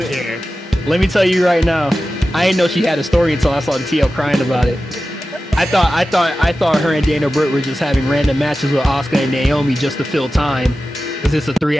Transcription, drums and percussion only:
0.12 ride, tambourine
0.43 ride
0.73 kick, ride
1.03 kick, ride
1.32 ride, tambourine
1.62 kick, ride
1.92 snare, ride
2.21 kick, ride
2.37 snare
2.52 ride, tambourine
2.84 ride
3.13 kick, ride
3.43 kick, ride
3.71 ride, tambourine
4.03 kick, ride
4.34 snare, ride
4.63 kick, ride
4.91 ride, tambourine
5.22 ride
5.53 kick, crash
5.83 kick, ride
6.12 ride, tambourine
6.43 kick, ride
6.74 snare, ride
7.03 kick, ride
7.33 ride, tambourine
7.64 ride
7.94 kick, ride
8.24 kick, ride
8.54 ride, tambourine
8.85 kick, ride
9.15 snare, ride
9.45 kick, ride
9.76 ride, tambourine
10.05 ride
10.35 kick, ride
10.65 kick, ride
10.95 ride, tambourine
11.25 kick, ride

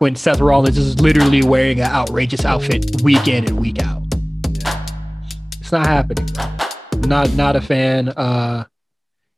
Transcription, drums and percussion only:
0.34 kick, closed hi-hat
0.66 kick, closed hi-hat
0.99 kick, closed hi-hat
1.10 closed hi-hat
1.15 closed hi-hat
1.20 clap, closed hi-hat
1.26 closed hi-hat
1.42 closed hi-hat
1.85 closed hi-hat
2.07 closed hi-hat
2.39 kick, closed hi-hat
2.71 kick, closed hi-hat
2.82 closed hi-hat
2.88 closed hi-hat
2.93 closed hi-hat
2.98 closed hi-hat
3.15 clap
3.26 closed hi-hat
3.47 kick, closed hi-hat
3.79 kick, closed hi-hat
4.12 kick, closed hi-hat
4.44 kick, closed hi-hat
4.55 closed hi-hat
4.61 closed hi-hat
4.66 clap, closed hi-hat
4.71 closed hi-hat
4.88 closed hi-hat
5.31 closed hi-hat
5.52 closed hi-hat
5.84 kick, closed hi-hat
6.17 kick, cross-stick, closed hi-hat
6.28 closed hi-hat
6.35 clap, closed hi-hat
6.42 closed hi-hat
6.60 clap
6.71 closed hi-hat
6.92 kick, closed hi-hat
7.03 cross-stick, closed hi-hat
7.25 kick, snare, open hi-hat

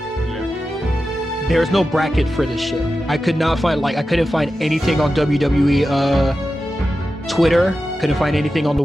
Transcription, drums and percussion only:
0.17 taiko
0.82 taiko
1.48 taiko
2.13 taiko
2.80 taiko
3.47 taiko
4.14 taiko
4.82 taiko
5.48 taiko
5.71 taiko low-mid
6.14 taiko
6.79 taiko
7.02 taiko low-mid
7.45 taiko
8.11 taiko
8.33 taiko low-mid

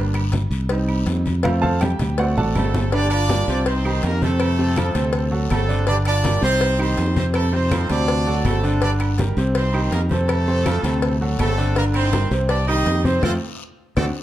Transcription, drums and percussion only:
0.14 cowbell, high conga, low agogo, claves
0.32 cowbell, high conga, low timbale, short guiro
0.51 high conga, low agogo, short guiro
0.69 cowbell, high conga, low agogo, long guiro
0.88 high conga, low agogo, claves
1.06 cowbell, high conga, low timbale, short guiro
1.26 high conga, low agogo, short guiro
1.43 cowbell, high conga, low agogo, long guiro, claves
1.64 high conga
1.81 cowbell, low conga, low timbale, low agogo, short guiro, claves
1.99 cowbell, low conga, low agogo, short guiro
2.18 cowbell, high timbale, long guiro
2.37 low conga, high timbale
2.55 cowbell, low conga, low timbale, low agogo, short guiro, claves
2.74 low conga, low timbale, short guiro
2.92 cowbell, high conga, low agogo, long guiro
3.11 cowbell, high conga, low agogo, claves
3.29 cowbell, high conga, low timbale, short guiro
3.48 high conga, low agogo, short guiro
3.66 cowbell, high conga, low agogo, long guiro
3.85 high conga, low agogo, claves
4.03 cowbell, high conga, low timbale, short guiro
4.22 high conga, low agogo, short guiro
4.40 cowbell, high conga, low agogo, long guiro, claves
4.59 high conga
4.76 cowbell, high conga, low timbale, low agogo, short guiro, claves
4.95 cowbell, high conga, low agogo, short guiro
5.13 cowbell, high conga, long guiro
5.33 high conga
5.50 cowbell, high conga, low timbale, low agogo, short guiro, claves
5.69 high conga, short guiro
5.87 cowbell, high conga, low agogo, long guiro
6.05 cowbell, high conga, low agogo, claves
6.24 cowbell, high conga, low timbale, short guiro
6.43 high conga, low agogo, short guiro
6.61 cowbell, high conga, low agogo, long guiro
6.80 high conga, low agogo, claves
6.97 cowbell, high conga, low timbale, short guiro
7.16 high conga, low agogo, short guiro
7.34 cowbell, high conga, low agogo, long guiro, claves
7.53 high conga
7.71 cowbell, high conga, low timbale, low agogo, short guiro, claves
7.89 cowbell, high conga, low agogo, short guiro
8.08 cowbell, high conga, long guiro
8.27 high conga
8.45 cowbell, high conga, low timbale, low agogo, short guiro, claves
8.64 high conga, short guiro
8.82 cowbell, high conga, low agogo, long guiro
9.00 cowbell, high conga, low agogo, claves
9.18 cowbell, high conga, low timbale, short guiro
9.37 high conga, low agogo, short guiro
9.55 cowbell, high conga, low agogo, long guiro
9.73 high conga, low agogo, claves
9.91 cowbell, high conga, low timbale, short guiro
10.09 high conga, low agogo, short guiro
10.28 cowbell, high conga, low agogo, long guiro, claves
10.47 high conga
10.65 cowbell, high conga, low timbale, low agogo, short guiro, claves
10.84 cowbell, high conga, low agogo, short guiro
11.02 cowbell, high conga, long guiro
11.21 high conga
11.39 cowbell, high conga, low timbale, low agogo, short guiro, claves
11.58 high conga, short guiro
11.76 cowbell, high conga, low agogo, long guiro
11.94 cowbell, high conga, low agogo, claves
12.13 cowbell, high conga, low timbale, short guiro
12.31 high conga, low agogo, short guiro
12.49 cowbell, high conga, low agogo, long guiro
12.68 high conga, low agogo, claves
12.86 cowbell, high conga, low timbale, short guiro
13.05 high conga, low agogo, short guiro
13.23 cowbell, high conga, high timbale, long guiro, claves
13.97 cowbell, high conga, high timbale, long guiro, claves

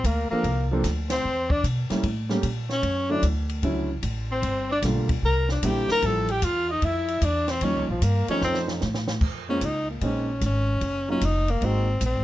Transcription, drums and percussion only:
0.04 kick, hi-hat pedal, ride
0.44 kick, ride
0.84 kick, snare, hi-hat pedal, ride
1.10 snare, ride
1.50 kick
1.64 kick, hi-hat pedal, ride
1.90 snare, ride
2.03 kick, ride
2.29 snare
2.43 kick, hi-hat pedal, ride
2.69 snare
2.83 kick, ride
3.23 kick, hi-hat pedal, ride
3.49 ride
3.63 kick, ride
4.03 kick, hi-hat pedal, ride
4.43 kick, ride
4.82 kick, snare, hi-hat pedal, ride
5.09 kick, ride
5.23 kick
5.49 snare
5.63 kick, hi-hat pedal, ride
5.89 snare
6.02 kick, ride
6.28 ride
6.42 kick, hi-hat pedal, ride
6.82 kick, ride
7.08 ride
7.22 kick, hi-hat pedal, ride
7.48 snare, ride
7.61 kick, ride
8.02 kick, hi-hat pedal, ride
8.28 ride
8.41 snare
8.54 snare
8.68 snare
8.81 snare, hi-hat pedal
8.94 snare
9.08 snare
9.21 kick, crash
9.61 kick, hi-hat pedal, ride
10.01 kick, ride
10.41 kick, hi-hat pedal, ride
10.81 kick, ride
11.21 kick, hi-hat pedal, ride
11.48 ride
11.61 kick, ride
12.01 kick, hi-hat pedal, ride

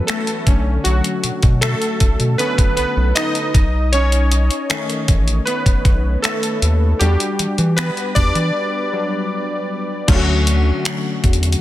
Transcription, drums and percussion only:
0.08 finger snap, closed hi-hat
0.27 closed hi-hat
0.47 kick, closed hi-hat
0.85 closed hi-hat
1.04 closed hi-hat
1.24 closed hi-hat
1.43 kick, closed hi-hat
1.62 finger snap, closed hi-hat
1.82 closed hi-hat
2.00 kick, closed hi-hat
2.20 closed hi-hat
2.39 closed hi-hat
2.58 kick, closed hi-hat
2.77 closed hi-hat
3.16 finger snap, closed hi-hat
3.35 closed hi-hat
3.54 kick, closed hi-hat
3.93 closed hi-hat
4.12 closed hi-hat
4.32 closed hi-hat
4.51 closed hi-hat
4.70 finger snap, closed hi-hat
4.90 closed hi-hat
5.08 kick, closed hi-hat
5.28 closed hi-hat
5.47 closed hi-hat
5.66 kick, closed hi-hat
5.85 kick, closed hi-hat
6.24 finger snap, closed hi-hat
6.43 closed hi-hat
6.62 closed hi-hat
7.01 closed hi-hat
7.20 closed hi-hat
7.39 closed hi-hat
7.58 closed hi-hat
7.78 finger snap, closed hi-hat
7.97 closed hi-hat
8.16 kick, closed hi-hat
8.35 closed hi-hat
10.08 kick, closed hi-hat, crash
10.47 closed hi-hat
10.85 finger snap, closed hi-hat
11.24 kick, closed hi-hat
11.33 closed hi-hat
11.43 closed hi-hat
11.52 closed hi-hat

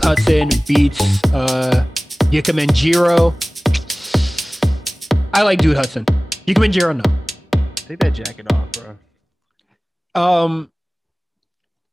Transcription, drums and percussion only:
0.03 closed hi-hat, shaker
0.17 mid tom, high woodblock, shaker
0.27 kick, shaker
0.41 low woodblock
0.51 closed hi-hat, shaker
0.66 shaker
0.75 kick, shaker
1.00 closed hi-hat, low woodblock, shaker
1.13 shaker
1.24 kick, shaker
1.48 closed hi-hat, shaker
1.62 shaker
1.72 kick, shaker
1.96 closed hi-hat, shaker
2.10 shaker
2.20 kick, shaker
2.45 closed hi-hat, shaker
2.59 shaker
2.68 kick, shaker
2.93 closed hi-hat, shaker
3.08 shaker
3.17 kick, shaker
3.41 closed hi-hat, shaker
3.56 shaker
3.66 kick, shaker
3.90 closed hi-hat, shaker
4.04 shaker
4.14 kick, shaker
4.38 closed hi-hat, shaker
4.53 shaker
4.63 kick, shaker
4.86 closed hi-hat, shaker
5.02 shaker
5.11 kick
5.35 closed hi-hat
5.59 kick
5.84 closed hi-hat
6.08 kick
6.32 closed hi-hat
6.56 kick
6.80 closed hi-hat
7.04 kick
7.29 closed hi-hat
7.53 kick
7.77 closed hi-hat
8.01 kick
8.25 closed hi-hat
8.50 kick
8.74 closed hi-hat

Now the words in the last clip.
Hudson beats uh. I like Duke Hudson. Ikemen Jiro, no. Take that jacket off, bro. Um,